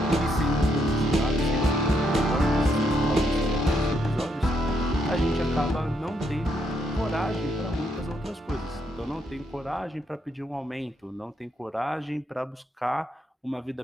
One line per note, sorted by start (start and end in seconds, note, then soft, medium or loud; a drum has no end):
0.00 0.10 A2 medium
0.00 0.12 D3 medium
0.00 0.32 F3 soft
0.00 0.33 A3 medium
0.00 0.33 D4 medium
0.10 0.30 D1 medium
0.10 1.11 D2 medium
0.10 0.37 A2 medium
0.10 0.35 D3 medium
0.10 snare loud
0.10 closed hi-hat loud
0.35 0.56 D1 medium
0.35 1.11 A2 medium
0.35 1.14 D3 medium
0.35 kick medium
0.35 closed hi-hat medium
0.35 low conga medium
0.62 0.81 D1 medium
0.62 kick loud
0.62 closed hi-hat medium
0.62 high conga medium
0.75 snare soft
0.75 high conga medium
0.88 1.06 D1 medium
0.88 closed hi-hat medium
1.01 high conga medium
1.01 low conga medium
1.12 1.50 D1 loud
1.12 1.61 D2 loud
1.12 1.39 A2 loud
1.12 1.36 D3 loud
1.12 snare loud
1.12 closed hi-hat medium
1.38 1.63 A2 medium
1.38 1.63 D3 medium
1.38 2.04 A4 medium
1.38 closed hi-hat medium
1.38 low conga medium
1.62 2.01 D1 loud
1.62 2.12 D2 medium
1.62 1.89 A2 medium
1.62 1.87 D3 loud
1.62 2.36 F3 medium
1.62 2.36 A3 medium
1.62 2.37 D4 medium
1.62 kick loud
1.62 closed hi-hat medium
1.88 2.14 A2 medium
1.88 2.15 D3 medium
1.88 kick medium
1.88 closed hi-hat medium
1.88 high conga medium
2.04 2.38 G4 medium
2.14 2.33 D1 medium
2.14 2.65 D2 medium
2.14 2.41 A2 medium
2.14 2.38 D3 medium
2.14 snare loud
2.14 closed hi-hat loud
2.28 snare soft
2.39 2.59 D1 medium
2.39 3.15 A2 medium
2.39 3.16 D3 medium
2.39 2.63 F3 medium
2.39 2.63 A3 soft
2.39 2.63 D4 medium
2.39 2.66 A4 medium
2.39 kick medium
2.39 closed hi-hat medium
2.39 low conga medium
2.65 2.84 D1 medium
2.65 3.63 C5 medium
2.65 kick loud
2.65 closed hi-hat loud
2.65 high conga medium
2.78 snare soft
2.78 high conga medium
2.90 3.09 D1 loud
2.90 closed hi-hat medium
3.04 high conga medium
3.04 low conga medium
3.15 3.54 D1 loud
3.15 3.65 D2 medium
3.15 3.41 A2 medium
3.15 3.39 D3 loud
3.15 snare loud
3.15 closed hi-hat medium
3.15 high conga medium
3.29 high conga medium
3.41 3.66 A2 medium
3.41 3.65 D3 medium
3.41 closed hi-hat medium
3.41 low conga medium
3.55 low conga medium
3.66 3.90 D1 medium
3.66 3.91 D2 medium
3.66 3.91 A2 medium
3.66 3.92 D3 medium
3.66 4.42 F3 medium
3.66 4.42 A3 medium
3.66 4.42 D4 medium
3.66 4.42 F4 medium
3.66 4.42 A4 medium
3.66 kick medium
3.66 floor tom medium
3.66 crash loud
3.92 4.16 D1 medium
3.92 4.12 D2 medium
3.92 4.12 A2 medium
4.05 floor tom medium
4.18 snare medium
4.42 4.90 E1 medium
4.42 4.92 E2 medium
4.42 4.93 B2 medium
4.42 4.93 E3 medium
4.42 4.93 B3 medium
4.42 4.93 E4 medium
4.42 4.93 B4 medium
4.42 4.93 E5 medium
4.42 kick medium
4.42 floor tom medium
4.42 low conga medium
4.68 floor tom medium
4.68 high conga medium
4.81 high conga medium
4.93 5.17 D1 medium
4.93 5.18 D2 medium
4.93 5.18 A2 medium
4.93 5.18 D3 medium
4.93 5.19 F3 medium
4.93 5.19 A3 medium
4.93 5.19 D4 medium
4.93 5.19 F4 medium
4.93 5.19 A4 medium
4.93 kick medium
5.05 floor tom medium
5.05 high conga medium
5.05 low conga medium
5.18 5.66 E1 medium
5.18 5.69 E2 medium
5.18 5.69 B2 medium
5.18 5.69 E3 medium
5.18 5.69 B3 medium
5.18 5.69 E4 medium
5.18 5.69 B4 medium
5.18 5.69 E5 medium
5.18 kick loud
5.18 floor tom medium
5.31 floor tom medium
5.44 low conga medium
5.57 mid tom medium
5.70 5.93 D1 medium
5.70 5.90 D2 medium
5.70 5.90 A2 medium
5.70 6.96 F3 medium
5.70 8.47 A3 medium
5.70 6.96 D4 soft
5.70 6.96 F4 medium
5.70 8.47 A4 medium
5.70 kick medium
5.70 floor tom medium
6.08 floor tom medium
6.19 6.44 D1 medium
6.19 6.41 D2 medium
6.19 6.41 A2 medium
6.19 snare medium
6.45 6.93 D1 medium
6.45 6.96 D2 medium
6.45 6.95 A2 medium
6.45 6.96 D3 medium
6.45 kick medium
6.45 floor tom medium
6.45 low conga medium
6.71 floor tom medium
6.71 high conga medium
6.96 7.69 A1 medium
6.96 7.72 A2 medium
6.96 7.72 E3 medium
6.96 7.72 A3 medium
6.96 7.72 E4 medium
6.96 7.73 E5 medium
6.96 kick medium
7.09 floor tom medium
7.09 high conga medium
7.09 low conga medium
7.22 floor tom medium
7.34 floor tom medium
7.47 low conga medium
7.60 mid tom medium
7.72 7.96 D1 medium
7.72 7.97 D2 medium
7.72 7.97 A2 loud
7.72 7.98 D3 loud
7.72 8.49 F3 medium
7.72 8.49 D4 medium
7.72 8.49 F4 medium
7.72 kick medium
7.72 floor tom medium
7.98 8.22 D1 medium
7.98 8.19 D2 medium
7.98 8.19 A2 medium
8.11 floor tom medium
8.24 snare medium
8.49 8.97 E1 loud
8.49 8.99 E2 medium
8.49 8.99 B2 medium
8.49 9.00 E3 medium
8.49 8.99 E3 medium
8.49 9.00 B3 medium
8.49 9.00 E4 medium
8.49 9.00 B4 medium
8.49 9.00 E5 medium
8.49 kick loud
8.49 floor tom medium
8.49 low conga medium
8.75 floor tom medium
8.75 high conga medium
8.88 high conga medium
8.99 9.24 D1 medium
8.99 9.24 D2 medium
8.99 9.24 A2 medium
8.99 9.25 D3 medium
8.99 9.25 F3 medium
8.99 9.25 A3 medium
8.99 9.25 D4 medium
8.99 9.25 F4 medium
8.99 9.25 A4 medium
8.99 kick loud
9.13 floor tom medium
9.13 high conga medium
9.13 low conga medium
9.24 9.73 E1 medium
9.24 9.75 E2 medium
9.24 9.75 B2 medium
9.24 9.75 E3 medium
9.24 9.76 E3 loud
9.24 9.75 B3 medium
9.24 9.75 E4 medium
9.24 9.75 B4 medium
9.24 9.75 E5 medium
9.24 kick loud
9.24 floor tom medium
9.39 floor tom medium
9.51 low conga medium
9.64 mid tom medium
9.76 10.00 D1 medium
9.76 9.97 D2 medium
9.76 9.97 A2 medium
9.76 11.78 F3 medium
9.76 11.78 A3 medium
9.76 11.78 D4 medium
9.76 11.78 F4 medium
9.76 11.78 A4 medium
9.76 kick medium
9.76 floor tom medium
10.02 floor tom medium
10.02 high conga medium
10.15 floor tom medium
10.26 10.50 D1 medium
10.26 10.48 D2 medium
10.26 10.48 A2 medium
10.40 floor tom medium
10.52 10.76 F1 medium
10.52 10.77 F2 medium
10.52 10.78 C3 medium
10.52 10.78 F3 medium
10.52 floor tom medium
10.52 low conga medium
10.65 mid tom medium
10.78 11.02 D1 medium
10.78 11.03 D2 medium
10.78 11.03 A2 medium
10.78 11.03 D3 medium
10.78 kick medium
10.78 floor tom medium
10.78 high conga medium
10.91 high conga medium
11.03 11.27 G1 medium
11.03 11.28 G2 medium
11.03 11.29 D3 medium
11.03 11.29 G3 medium
11.03 mid tom medium
11.16 floor tom medium
11.16 high conga medium
11.16 low conga medium
11.28 11.52 D1 medium
11.28 11.54 D2 medium
11.28 11.54 A2 medium
11.28 11.53 D3 medium
11.28 snare medium
11.28 high conga medium
11.53 11.77 G1 medium
11.53 11.79 G2 medium
11.53 11.79 D3 medium
11.53 11.79 G3 medium
11.53 mid tom medium
11.53 low conga medium
11.67 floor tom medium